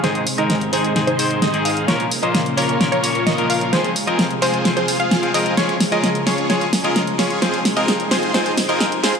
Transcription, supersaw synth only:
X:1
M:4/4
L:1/16
Q:1/4=130
K:Ab
V:1 name="Supersaw synth"
[EAc] z2 [EAe] z2 [EAc]2 z [EAc]3 [EAe]2 [EAf]2 | [FBd] z2 [FBe] z2 [FBd]2 z [FBd]3 [FBe]2 [FBf]2 | [FAc] z2 [FAe] z2 [FAc]2 z [FAc]2 [FAf]3 [FAe]2 | [FAd] z2 [FAe] z2 [FAd]2 [FAd] z2 [FAe] z2 [FAd]2 |
[FAc] z2 [FAe] z2 [FAc]2 [FAc] z2 [FAe] z2 [FAc]2 |]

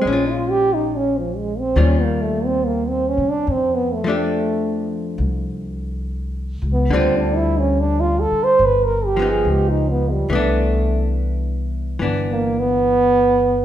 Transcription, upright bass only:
X:1
M:4/4
L:1/8
Q:"Swing" 1/4=70
K:Flyd
V:1 name="Upright bass" clef=bass
_B,,,4 _E,,3 C, | F,,4 C,,3 _D,, | D,,3 z G,,,2 _D,,2 | C,,4 G,,,4 |]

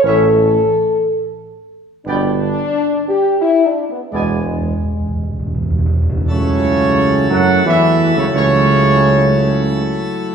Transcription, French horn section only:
X:1
M:3/4
L:1/16
Q:1/4=87
K:Edor
V:1 name="French horn section"
A8 z4 | D6 G2 (3E2 D2 B,2 | ^G,8 z4 | [K:A] C6 F2 E3 C |
C8- C2 z2 |]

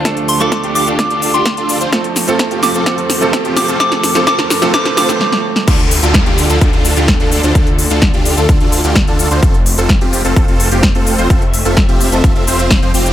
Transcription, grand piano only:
X:1
M:4/4
L:1/16
Q:1/4=128
K:Dm
V:1 name="Grand piano"
[F,A,DA]3 [F,A,DA]12- [F,A,DA] | [F,A,CA]3 [F,A,CA]4- [F,A,CA] [F,A,CA]3 [F,A,CA]4- [F,A,CA] | [F,A,CA]3 [F,A,CA] [F,A,CA]3 [F,A,CA] [F,A,CA]2 [F,A,CA]2 z4 | z16 |
z16 | z16 | z16 |]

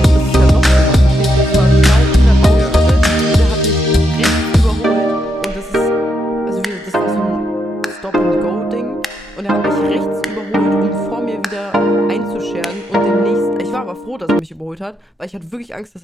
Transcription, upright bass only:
X:1
M:4/4
L:1/8
Q:1/4=100
K:Eb
V:1 name="Upright bass" clef=bass
C,, C,,2 C,,2 C,,2 C,,- | C,, E,,2 E,,2 E,,2 E,, | z8 | z8 |
z8 | z8 |]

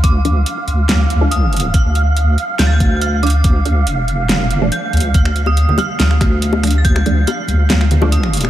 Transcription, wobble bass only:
X:1
M:4/4
L:1/8
Q:1/4=141
K:Dphr
V:1 name="Wobble bass" clef=bass
D,,2 z D,,4- D,, | D,,3 z D,,4 | D,,2 F,,,4 z D,, | D,,3 z D,,4 |
D,,2 z D,,4- D,, |]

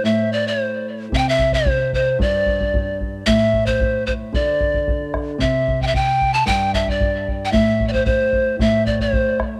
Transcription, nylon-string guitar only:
X:1
M:2/4
L:1/8
Q:1/4=112
K:Am
V:1 name="Nylon-string guitar" clef=bass
A,,4 | C,4 | G,,4 | A,,4 |
D,4 | C,4 | G,,4 | A,,4 |
A,,4 |]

